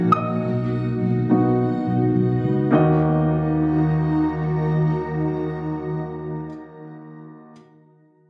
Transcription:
Already playing: A#1 A#3 D#4 F#4 G#4 A#4 F#5 G#5 A#5
0.12 A#1 D#6
0.16 D#5
0.44 B1 B3
1.01 B1
1.30 B1 B3 D#4 F#4
1.87 B1
2.15 B1
2.44 C#2
2.71 D#2 D#3 A#3 D#4 F#4 A#4 A#5
2.75 D#5

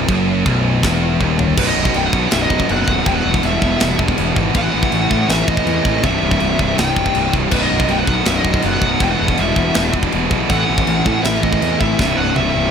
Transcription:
0.08 F#1 F#2, kick, crash
0.46 B0 B1, kick, crash
0.83 E1 E2, kick, snare, crash
1.20 D#1 D#2, kick
1.39 floor tom
1.57 B0 B1 F#2 B2 F#3 D#4 B4, kick, crash, china
1.66 B1 F#2 D#5
1.74 B0 B1 F#2
1.81 B1 F#2
1.85 B1 F#2, kick
1.94 B0 B1 F#2 G5, china
2.05 B1 F#2 F#5
2.13 B1 F#2 B2 F#3 D#4, kick
2.20 B1 F#2
2.28 B1 F#2, snare, china
2.32 B0 E5
2.36 B1 F#2
2.42 B1 F#2 D#5
2.50 B0 B1 F#2, kick
2.59 B1 F#2, kick
2.66 F#1 B1 F#2, china
2.70 B2 F#3 D#4 F#5
2.75 B1 F#2 F#5
2.82 B1 F#2
2.88 D#1 B1 F#2, kick
2.98 B1 F#2
3.06 E1 E2 B2 E3 G3 B3 E4 G5, kick, china
3.14 E2 B2 F#5
3.22 E1 E2 B2
3.30 E2 B2
3.34 E2, kick
3.39 B2, china
3.44 E1 E2 B2 E5
3.52 E2 B2
3.61 E1 E2 B2 E3 G3 B3 E4, kick
3.69 E2 B2
3.76 E2 B2, china
3.81 E1, snare
3.85 E2 B2
3.92 E2 B2
3.99 E1 E2 B2, kick
4.08 E2 B2, kick
4.16 E1 E2 B2 E3 G3, china
4.20 E2 B3 E4
4.24 B2
4.31 E2 B2
4.36 G#1 E2, kick
4.41 B2
4.47 E2 B2
4.54 A1 A2 E3 A3 C4 E4 A4 F#5, kick, china
4.62 A2 E3
4.70 A1 A2 E3
4.78 A2 E3
4.83 A2, kick
4.87 E3
4.92 A1 A2 E3, china
5.02 A2 E3
5.09 A2 E3 C4 E4 A4, kick
5.13 A2 E3 A3
5.17 A2 E3
5.25 A2 E3
5.29 A1 E3 E5, snare, china
5.33 A2
5.41 A2 E3
5.47 A1 A2 E3 D#5, kick
5.55 A2 E3, kick
5.64 E2 A2 E3 A3 C4, china
5.68 A2 E4 A4
5.73 E3
5.80 A2 E3
5.85 A1 A2 E3, kick
5.96 A2 E3
6.03 C1 C2 G2 C3 E3 E4 E5, kick, china
6.10 C2 G2
6.20 C1 C2 G2
6.27 C2 G2
6.31 C2 G2, kick
6.40 C1 C2 G2, china
6.50 C2 G2
6.58 C1 C2 G2 C3 E3 E4, kick
6.66 C2 G2
6.73 C2 G2
6.78 C1 C2 G2 G5, snare, china
6.90 C2 G2
6.96 C1 C2 G2, kick
7.05 C2 G2, kick
7.13 C1 C2 G2 C3 E3, china
7.18 C2 G2 E4
7.27 C2 G2
7.33 C1 C2 G2, kick
7.44 C2 G2
7.51 B0 B1 F#2 B2 F#3 D#4 B4, kick, china, crash
7.60 B1 F#2 D#5
7.68 B0 B1 F#2
7.75 B1 F#2
7.80 B1, kick
7.84 F#2
7.89 B0 B1 G5, china
7.93 F#2
7.99 B1 F#2 F#5
8.07 B1 F#2 B2 F#3 D#4, kick
8.15 B1 F#2
8.23 B0 B1 F#2, snare, china
8.28 B1 E5
8.32 F#2
8.37 B1 F#2 D#5
8.45 B0 B1 F#2, kick
8.54 B1 F#2, kick
8.62 F#1 B1 F#2 B2 F#3 D#4 F#5, china
8.69 B1 F#2
8.74 B1 F#2 F#5
8.82 B0, kick
8.86 B1 F#2
8.93 B1 F#2
9.00 E1 E2 B2 E3 G3 B3 E4 G5, kick, china
9.09 E2 B2 F#5
9.17 E2 B2
9.21 E1 E2
9.25 B2, kick
9.32 E2 B2
9.38 E1 E2 B2 E5, china
9.48 E2 B2
9.56 E1 E2 B2 E3 G3 B3 E4, kick
9.64 E2 B2
9.71 E2 B2, snare, china
9.76 E1 E2 B2
9.88 E2 B2
9.94 E1 E2 B2, kick
10.03 E2 B2, kick
10.11 E1 E2 B2 E3 G3 B3 E4, china
10.18 E2 B2
10.26 E2 B2
10.31 B1 E2 B2, kick
10.42 E2 B2
10.49 A1 A2 E3 A3 C4 E4 A4 F#5, kick, china
10.58 A2 E3
10.65 A2 E3
10.70 A1 A2
10.74 E3, kick
10.81 A2 E3
10.87 A1 A2 E3, china
10.97 A2 E3
11.05 A2 E3 A3 C4 E4 A4, kick
11.09 A2
11.13 A2 E3
11.21 A1 A2 E3 E5, china
11.26 A2 E3, snare
11.36 A2 E3
11.43 A1 A2 E3 D#5, kick
11.51 A2 E3, kick
11.61 E2 A2 E3 A3 C4 E4 A4, china
11.68 A2 E3
11.75 A2 E3
11.80 A1 E3 E5, kick
11.84 A2
11.92 A2 E3
11.99 C1 C2 G2 C3 E3 E4, kick, snare
12.06 C2 G2
12.15 C1 C2 G2 F#5
12.22 C2 G2
12.30 C2 G2
12.36 C1 C2 G2 E5, high tom
12.46 C2 G2
12.54 C1 C2 G2 C3 E3 E4
12.58 C2
12.63 G2

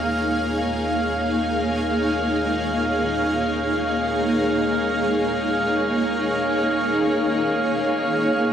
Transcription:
Already playing: D#2 A#3 D#4 G#4 C#5 F5 F6

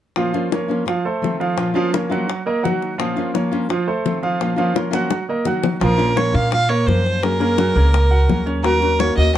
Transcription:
0.16 A#2 F3 A#3 C#4 F4 F5, high bongo
0.33 F3 A#3 C#4 F4, high bongo
0.51 F3 A#3 C#4 F4 A#4 C#5, high bongo
0.68 F3 A#3 C#4 F4, high bongo
0.85 F3 F4 F5, muted nylon-string guitar stroke, high bongo
1.05 A3 A4 C5
1.21 D#3 A3 C4 F4, high bongo, low bongo
1.40 F3 F4 F5, high bongo
1.57 A#2 F3 A#3 C#4 F4, high bongo
1.74 F3 A#3 C#4 F4 F5, high bongo
1.92 F3 A#3 C#4 F4 A#4 C#5, high bongo
2.10 F3 F#3 A#3 C#4 F4 F#4 F#5, high bongo
2.29 muted nylon-string guitar stroke, high bongo
2.46 A#3 A#4 D#5
2.63 D#3 F#3 A#3 D#4 F#4 F#5, high bongo, low bongo
2.82 high bongo
2.98 A#2 F3 A#3 C#4 F4 F5, high bongo
3.16 F3 A#3 C#4 F4, high bongo
3.34 F3 A#3 C#4 F4 A#4 C#5, high bongo
3.52 F3 A#3 C#4 F4, high bongo
3.69 F3 F4 F5, muted nylon-string guitar stroke, high bongo
3.87 A3 A4 C5
4.05 D#3 A3 C4 F4, high bongo, low bongo
4.23 F3 F4 F5, high bongo
4.40 A#2 F3 A#3 C#4 F4, high bongo
4.56 F3 A#3 C#4 F4 F5, high bongo
4.74 F3 A#3 C#4 F4 A#4 C#5, high bongo
4.91 F3 F#3 A#3 C#4 F4 F#4 F#5, high bongo
5.10 muted nylon-string guitar stroke, high bongo
5.29 A#3 A#4 D#5
5.45 D#3 F#3 A#3 D#4 F#4 F#5, low bongo
5.63 low bongo
5.80 A#1 F3 A#3 C#4 F4 A#4, high bongo
5.98 A#3 C#4 F4, high bongo
6.16 F3 A#3 C#4 F4 A#4 C#5, high bongo
6.34 A#2 A#3 C#4 F4 F5, high bongo
6.52 F4 F5, muted nylon-string guitar stroke, high bongo
6.69 A#3 A#4 C#5
6.87 F#2 F3 A#3 C#4 F4 C5, high bongo, low bongo
7.06 high bongo
7.22 F#3 A#3 C#4 G#4 A#4, high bongo
7.39 A#3 C#4 G#4 A#4, high bongo
7.57 F#3 A#3 C#4 F#4 G#4, high bongo
7.75 C#2 A#3 C#4 G#4 A#4, high bongo
7.93 muted nylon-string guitar stroke, high bongo
8.11 F#4 F#5
8.28 D#2 F#3 A#3 C#4 G#4, high bongo, low bongo
8.46 C#4 C#5, high bongo
8.63 D#3 F#3 A#3 C#4 F#4 A#4, high bongo
8.80 A#3 C#4 F#4, high bongo
8.99 D#3 A#3 C#4 F#4 A#4 C#5, high bongo
9.17 D#2 A#3 C#4 F#4 D#5, high bongo
9.34 F#4 F#5, muted nylon-string guitar stroke

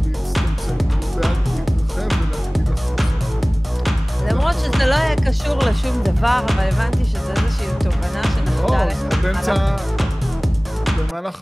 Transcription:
0.03 closed hi-hat
0.14 F#1, open hi-hat
0.25 closed hi-hat
0.36 kick, clap, closed hi-hat
0.47 closed hi-hat
0.58 F#1, open hi-hat
0.69 closed hi-hat, mid tom
0.80 kick, closed hi-hat
0.91 F#1, clap, closed hi-hat
1.02 F#1, open hi-hat
1.13 closed hi-hat
1.24 F#1, kick, clap, closed hi-hat
1.35 closed hi-hat
1.45 E1, open hi-hat, mid tom
1.57 closed hi-hat
1.68 kick, closed hi-hat
1.78 closed hi-hat
1.89 F#1, open hi-hat
2.00 closed hi-hat
2.11 kick, clap, closed hi-hat
2.22 closed hi-hat
2.33 F#1, open hi-hat
2.44 closed hi-hat
2.55 kick, closed hi-hat
2.66 B1, closed hi-hat, mid tom
2.77 B1, open hi-hat
2.88 closed hi-hat
2.99 B1, kick, clap, closed hi-hat
3.10 closed hi-hat
3.21 A1, open hi-hat, mid tom
3.32 closed hi-hat
3.43 kick, closed hi-hat
3.54 closed hi-hat
3.65 B1, open hi-hat
3.76 closed hi-hat
3.86 kick, clap, closed hi-hat
3.97 closed hi-hat
4.08 B1, open hi-hat
4.19 closed hi-hat, mid tom
4.30 kick, closed hi-hat
4.41 B1, clap, closed hi-hat
4.52 B1, open hi-hat
4.63 closed hi-hat
4.74 B1, kick, clap, closed hi-hat
4.85 closed hi-hat
4.96 A1, open hi-hat, mid tom
5.07 closed hi-hat
5.18 kick, closed hi-hat
5.29 closed hi-hat
5.40 B1, open hi-hat
5.51 closed hi-hat
5.62 kick, clap, closed hi-hat
5.73 closed hi-hat
5.84 B1, open hi-hat
5.95 closed hi-hat
6.05 kick, closed hi-hat
6.16 C#2, closed hi-hat, mid tom
6.27 C#2, open hi-hat
6.38 closed hi-hat
6.49 C#2, kick, clap, closed hi-hat
6.60 closed hi-hat
6.71 B1, open hi-hat, mid tom
6.82 closed hi-hat
6.93 kick, closed hi-hat
7.04 closed hi-hat
7.15 C#2, open hi-hat
7.26 closed hi-hat
7.37 kick, clap, closed hi-hat
7.48 closed hi-hat
7.59 C#2, open hi-hat
7.70 closed hi-hat, mid tom
7.81 kick, closed hi-hat
7.91 C#2, clap, closed hi-hat
8.02 C#2, open hi-hat
8.13 closed hi-hat
8.24 C#2, kick, clap, closed hi-hat
8.35 closed hi-hat
8.46 B1, open hi-hat, mid tom
8.57 closed hi-hat
8.68 kick, closed hi-hat
8.79 closed hi-hat
8.90 C#2, open hi-hat
9.01 closed hi-hat
9.12 kick, clap, closed hi-hat
9.23 closed hi-hat
9.34 C#2, open hi-hat
9.45 closed hi-hat
9.56 kick, closed hi-hat
9.67 A1, closed hi-hat, mid tom
9.78 A1, open hi-hat
9.89 closed hi-hat
10.00 A1, kick, clap, closed hi-hat
10.11 closed hi-hat
10.21 E1, open hi-hat, mid tom
10.32 closed hi-hat
10.43 kick, closed hi-hat
10.54 closed hi-hat
10.65 A1, open hi-hat
10.76 closed hi-hat
10.87 kick, clap, closed hi-hat
10.98 closed hi-hat

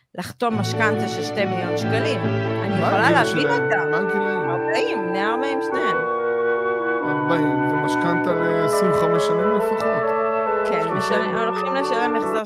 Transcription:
0.50 A1 A2 A3 F#4 F#5
0.72 D4 A4 D5
0.94 A1 A2 A3 F#4 F#5
1.16 D4 A4 D5
1.38 A1 A2 A3 F#4 F#5
1.59 D4 A4 D5
1.81 A1 A2 C#4 G4 E5
2.03 E4 A4 C#5
2.24 A1 A2 C#4 G4 E5
2.46 E4 A4 C#5
2.68 A1 A2 C#4 G4 E5
2.91 E4 A4 C#5
3.13 D3 F#4 F#5 A5
3.35 B4
3.57 A4
4.00 G4
4.21 F#4
4.42 E4 G5
5.71 A#2 F#4 F#5 C#6
5.92 B4
6.15 A#4
6.57 F#4
6.79 E4
7.00 B2 D4 B5
8.28 G#3 B4 E5 B5
8.50 E5
8.72 D5 E5 B5
9.15 C#5
9.37 B4
9.59 A3 A4 E5 A5
9.81 D5
10.03 C#5 E5 A5
10.46 G#3 B4
10.68 A4
10.89 F#3 F#4 D5 A5
11.11 B4
11.33 A4 D5 A5
11.55 G#4
11.77 D3 F#4 D5 A5
12.01 D4
12.22 E3 F#4 E5 A5

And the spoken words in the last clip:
לחתום משכנתה של שתי מיליון שקלים. אני יכולה להבין שלהם? אותם. מה הגילאים? 40, בני 40 שניהם. 40, ומשכנתה ל-25 שנים לפחות. כן, 30? משלם, הולכים לשלם החזר